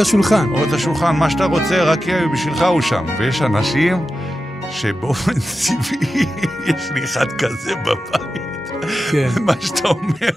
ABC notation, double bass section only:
X:1
M:4/4
L:1/8
Q:1/4=118
K:Ebdor
V:1 name="Double bass section" clef=bass
D,,2 z2 D,,2 z2 | [K:F#] D,,2 z2 C,,2 C,,2 | F,,2 z2 C,,2 z2 | F,,,2 z2 C,,2 z2 |
E,,,2 z2 F,,,2 z2 |]